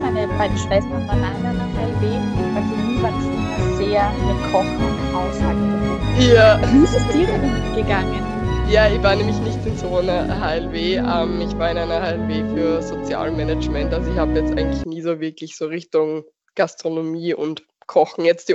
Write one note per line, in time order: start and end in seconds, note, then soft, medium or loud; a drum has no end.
0.00 0.29 A3 medium
0.00 0.49 F#4 loud
0.00 0.90 A5 medium
0.00 0.89 C#6 medium
0.09 0.17 F#1 soft
0.09 0.17 F#2 medium
0.09 0.17 A3 medium
0.28 0.38 F#1 medium
0.28 0.38 F#2 soft
0.28 0.36 C#3 medium
0.28 0.36 F#3 medium
0.28 0.38 A3 medium
0.28 0.37 A3 medium
0.28 0.49 D#4 medium
0.28 0.37 F#4 medium
0.28 0.37 C#5 medium
0.28 0.49 D#6 medium
0.49 0.58 F#1 medium
0.49 0.58 F#2 medium
0.49 0.69 A3 medium
0.49 0.91 C#4 medium
0.49 0.69 C#4 medium
0.49 0.92 C#6 medium
0.49 concert bass drum medium
0.49 snare medium
0.71 0.79 F#1 medium
0.71 0.80 F#2 medium
0.71 0.79 A3 medium
0.71 0.92 B3 medium
0.88 1.00 F#1 medium
0.88 0.97 C#3 medium
0.88 0.97 F#3 medium
0.88 1.00 G#3 medium
0.88 1.00 A3 medium
0.88 1.00 C#4 medium
0.88 0.99 C#5 medium
0.88 1.12 G#5 medium
0.93 1.01 F#2 medium
1.09 1.21 G#1 medium
1.09 1.69 D#3 medium
1.09 1.68 B3 medium
1.09 1.31 B3 medium
1.09 1.31 D#4 medium
1.09 2.31 G#4 medium
1.09 2.31 B4 medium
1.09 1.70 B4 medium
1.09 1.32 B5 loud
1.09 concert bass drum medium
1.09 snare medium
1.09 crash soft
1.13 1.33 B3 medium
1.33 1.41 G#1 medium
1.33 1.74 F#3 medium
1.33 1.42 B3 medium
1.33 1.73 F#5 medium
1.33 snare soft
1.53 1.62 G#1 medium
1.53 1.63 G#3 medium
1.53 1.62 B3 medium
1.53 snare medium
1.72 1.82 G#1 medium
1.72 2.33 D#3 medium
1.72 1.94 G#3 medium
1.72 2.33 B3 medium
1.72 1.93 B3 medium
1.72 1.94 D#4 medium
1.72 2.36 B4 medium
1.72 1.92 G#5 medium
1.72 concert bass drum medium
1.72 snare medium
1.93 2.02 G#1 medium
1.93 2.35 G#3 medium
1.93 2.04 B3 medium
1.93 2.34 G#5 loud
2.14 2.22 G#1 medium
2.14 2.25 G#3 medium
2.14 2.25 B3 medium
2.34 2.42 F#1 medium
2.34 2.96 F#3 medium
2.34 2.55 F#3 medium
2.34 2.76 A3 medium
2.34 2.95 C#4 medium
2.34 2.96 F#4 medium
2.34 2.55 F#4 medium
2.34 3.55 A4 medium
2.34 3.55 C#5 medium
2.34 2.76 A5 medium
2.34 concert bass drum medium
2.34 snare medium
2.56 2.64 F#1 soft
2.56 2.64 F#3 medium
2.56 2.65 C#4 medium
2.76 2.85 F#1 medium
2.76 2.85 F#3 soft
2.76 2.84 A3 medium
2.76 2.84 D#4 medium
2.76 2.97 D#6 loud
2.95 3.05 F#1 medium
2.95 3.15 F#3 medium
2.95 3.56 F#3 medium
2.95 3.36 C#4 medium
2.95 3.56 C#4 medium
2.95 3.56 F#4 medium
2.95 3.15 F#4 medium
2.95 3.36 C#6 medium
2.95 concert bass drum medium
2.95 snare medium
3.17 3.25 F#1 medium
3.17 3.25 F#3 medium
3.17 3.25 C#4 medium
3.37 3.45 F#1 medium
3.37 3.45 F#3 medium
3.37 3.45 A3 medium
3.37 3.57 E4 medium
3.37 3.57 E6 loud
3.56 3.65 B1 medium
3.56 3.76 F#3 loud
3.56 4.18 F#3 medium
3.56 4.18 B3 medium
3.56 3.98 D#4 medium
3.56 4.17 F#4 medium
3.56 3.76 F#4 medium
3.56 4.77 B4 medium
3.56 4.79 D#5 medium
3.56 3.97 D#6 medium
3.56 concert bass drum medium
3.56 snare medium
3.78 3.86 B1 medium
3.78 3.87 F#3 medium
3.78 3.87 D#4 medium
3.78 snare medium
3.97 4.06 B1 medium
3.97 4.06 F#3 medium
3.97 4.06 B3 medium
3.97 4.17 C#4 medium
3.97 4.18 C#6 loud
3.97 snare medium
4.17 4.26 B1 loud
4.17 4.37 F#3 medium
4.17 4.79 F#3 medium
4.17 4.38 B3 loud
4.17 4.78 B3 medium
4.17 4.37 F#4 medium
4.17 4.80 F#4 medium
4.17 4.38 B5 loud
4.17 concert bass drum medium
4.17 snare medium
4.37 4.47 B1 medium
4.37 4.47 F#3 medium
4.37 4.78 D#4 loud
4.37 4.47 D#4 medium
4.37 4.77 D#6 loud
4.59 4.67 B1 medium
4.59 4.67 F#3 medium
4.59 4.67 B3 medium
4.78 4.87 C#2 medium
4.78 5.40 E3 medium
4.78 5.40 G#3 medium
4.78 4.87 C#4 loud
4.78 4.98 C#4 medium
4.78 4.98 E4 loud
4.78 5.97 G#4 medium
4.78 5.39 G#4 medium
4.78 6.00 E5 medium
4.78 4.97 C#6 loud
4.78 concert bass drum medium
4.78 snare medium
4.98 5.08 C#2 medium
4.98 5.38 C#4 medium
4.98 5.09 C#4 medium
4.98 5.38 C#6 loud
5.19 5.27 C#2 medium
5.19 5.28 G#3 medium
5.19 5.29 C#4 medium
5.39 5.47 C#2 medium
5.39 6.00 E3 medium
5.39 5.60 G#3 medium
5.39 6.00 G#3 medium
5.39 5.59 C#4 loud
5.39 5.59 E4 medium
5.39 5.99 G#4 medium
5.39 5.47 G#5 loud
5.39 concert bass drum medium
5.39 snare medium
5.60 5.68 C#2 medium
5.60 5.69 C#4 medium
5.80 5.88 C#2 medium
5.80 5.90 G#3 medium
5.80 5.99 C#4 medium
5.80 5.90 C#4 medium
5.80 5.99 C#6 loud
5.99 6.54 G#1 medium
5.99 7.17 D#3 medium
5.99 6.20 G#3 medium
5.99 7.17 B3 medium
5.99 6.20 D#4 loud
5.99 6.20 D#4 medium
5.99 7.17 G#4 medium
5.99 6.20 B4 medium
5.99 6.20 D#6 loud
5.99 concert bass drum medium
5.99 snare medium
5.99 crash soft
6.20 6.41 B3 medium
6.20 6.61 G#4 loud
6.20 6.41 G#4 medium
6.20 6.41 D#5 medium
6.20 6.60 G#6 loud
6.20 snare medium
6.40 6.61 G#3 medium
6.40 6.61 D#4 medium
6.40 6.61 B4 medium
6.40 snare medium
6.60 7.14 G#1 medium
6.60 6.81 B3 medium
6.60 6.81 F#4 loud
6.60 6.81 G#4 medium
6.60 6.81 D#5 medium
6.60 6.70 F#6 loud
6.60 concert bass drum medium
6.60 snare medium
6.81 7.00 G#3 medium
6.81 7.00 D#4 medium
6.81 7.21 G#4 loud
6.81 7.00 B4 medium
6.81 7.21 G#6 loud
7.01 7.22 B3 medium
7.01 7.22 G#4 medium
7.01 7.22 D#5 medium
7.21 7.75 F#1 medium
7.21 8.41 C#3 medium
7.21 8.43 A3 medium
7.21 7.41 A3 medium
7.21 7.40 F#4 medium
7.21 9.50 F#4 medium
7.21 7.41 F#4 medium
7.21 7.41 A4 loud
7.21 7.41 C#5 medium
7.21 7.29 A6 loud
7.21 concert bass drum medium
7.21 snare medium
7.41 7.62 F#3 medium
7.41 7.62 C#4 medium
7.41 7.62 F#4 medium
7.41 7.62 A4 medium
7.41 7.63 F#5 medium
7.41 7.62 F#6 loud
7.61 7.82 A3 medium
7.61 7.70 D#4 medium
7.61 7.82 F#4 medium
7.61 7.82 C#5 medium
7.61 7.71 D#6 loud
7.81 8.36 F#1 medium
7.81 8.02 F#3 medium
7.81 8.21 C#4 medium
7.81 8.02 C#4 medium
7.81 8.02 A4 medium
7.81 8.03 F#5 medium
7.81 8.23 C#6 medium
7.81 concert bass drum medium
7.81 snare medium
8.03 8.22 A3 medium
8.03 8.22 F#4 medium
8.03 8.22 C#5 medium
8.23 8.42 F#3 medium
8.23 8.43 A3 medium
8.23 8.44 C#4 medium
8.23 8.43 A4 medium
8.23 8.43 F#5 medium
8.23 8.32 A5 medium
8.42 9.00 B1 medium
8.42 9.64 D#3 medium
8.42 9.63 F#3 medium
8.42 9.65 B3 medium
8.42 8.64 B3 medium
8.42 9.63 F#4 medium
8.42 9.63 B4 medium
8.42 9.63 D#5 medium
8.42 8.63 B5 loud
8.42 concert bass drum medium
8.42 snare medium
8.64 9.05 F#3 medium
8.64 9.04 F#5 medium
8.64 snare soft
8.84 snare medium
9.05 9.67 G#1 medium
9.05 9.46 G#3 medium
9.05 9.46 G#5 medium
9.05 concert bass drum medium
9.05 snare medium
9.46 9.66 F#3 medium
9.46 9.54 F#5 medium
9.66 10.69 F#1 medium
9.66 10.69 C#3 medium
9.66 10.28 F#3 medium
9.66 10.69 F#3 medium
9.66 10.71 A3 medium
9.66 10.69 F#4 medium
9.66 10.69 A4 medium
9.66 10.71 C#5 medium
9.66 10.08 F#5 medium
9.66 concert bass drum medium
9.66 snare medium
10.08 10.28 D#4 medium
10.08 10.30 D#5 medium
10.08 10.28 D#5 medium
10.28 10.71 C#4 medium
10.28 10.70 C#5 medium
10.28 10.71 C#5 medium
10.28 concert bass drum medium
10.28 snare medium
10.70 10.92 G#3 medium
10.70 10.91 G#4 medium
10.70 10.92 G#4 medium
10.91 12.10 G#1 medium
10.91 12.10 G#2 medium
10.91 12.10 D#3 medium
10.91 12.10 G#3 medium
10.91 11.13 B3 medium
10.91 12.10 G#4 medium
10.91 11.11 B4 medium
10.91 11.12 B4 medium
10.91 12.10 B4 medium
11.12 11.54 F#3 medium
11.12 11.53 F#4 medium
11.12 11.52 F#4 medium
11.52 11.72 G#3 medium
11.52 11.72 G#4 medium
11.52 12.10 B4 medium
11.72 12.13 G#3 medium
11.72 12.15 G#4 medium
11.72 12.13 G#4 medium
12.13 13.33 F#1 medium
12.13 13.33 F#2 medium
12.13 13.32 C#3 medium
12.13 14.53 F#3 medium
12.13 12.54 A3 medium
12.13 12.54 A4 medium
12.13 13.31 A4 medium
12.13 12.54 A4 medium
12.13 13.34 A4 medium
12.13 12.75 C#5 medium
12.13 13.36 C#5 medium
12.53 12.75 D#4 medium
12.53 12.74 D#5 medium
12.53 12.60 D#5 medium
12.73 13.16 C#4 medium
12.73 13.34 A4 medium
12.73 13.14 C#5 medium
12.73 13.15 C#5 medium
13.15 13.36 E4 medium
13.15 13.21 E5 medium
13.15 13.36 E5 medium
13.35 14.54 B1 medium
13.35 14.55 B2 medium
13.35 14.53 D#3 medium
13.35 13.76 D#4 medium
13.35 14.57 F#4 medium
13.35 14.53 B4 medium
13.35 14.55 B4 medium
13.35 13.78 D#5 medium
13.35 13.75 D#5 medium
13.35 14.55 D#5 medium
13.76 13.85 C#4 medium
13.76 13.98 C#5 medium
13.76 13.96 C#5 medium
13.96 14.17 B3 medium
13.96 14.18 B4 medium
13.96 14.16 B4 medium
14.16 14.56 D#4 medium
14.16 14.55 D#5 medium
14.16 14.58 D#5 medium
14.56 14.84 C#2 medium
14.56 14.84 C#3 medium
14.56 14.84 E3 medium
14.56 14.84 G#3 medium
14.56 14.77 C#4 medium
14.56 14.84 E4 medium
14.56 14.84 G#4 medium
14.56 14.76 C#5 medium
14.56 14.84 C#5 medium
14.56 14.75 C#5 medium
14.56 14.84 E5 medium
14.76 14.84 C#4 medium
14.76 14.84 C#5 medium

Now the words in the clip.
Meine beiden Schwestern waren in einer HLW, weil für mich war das immer sehr mit Kochen und Haushalt verbunden. Ja. Wie ist es dir damit gegangen? Ja, ich war nämlich nicht in so einer HLW. Ähm, ich war in einer HLW für Sozialmanagement. Also ich habe jetzt eigentlich nie so wirklich so Richtung Gastronomie und Kochen jetzt die